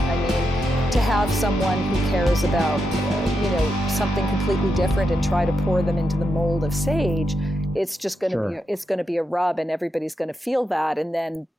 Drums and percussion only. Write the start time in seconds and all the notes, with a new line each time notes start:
0.29 snare, tambourine, crash
0.62 crash
0.95 kick, snare, tambourine
1.28 snare, tambourine
1.60 snare, tambourine
1.94 snare, tambourine
2.27 kick, snare
2.43 snare
2.59 snare, tambourine
2.77 snare
2.91 snare, tambourine
3.10 snare
3.27 snare
3.43 snare
3.58 kick, crash, tambourine
4.58 mid tom
4.75 floor tom
4.91 kick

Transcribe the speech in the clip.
I mean, to have someone who cares about, uh, you know, something completely different and try to pour them into the mold of Saje it's just going to sure. be it's going to be a rub and everybody's going to feel that and then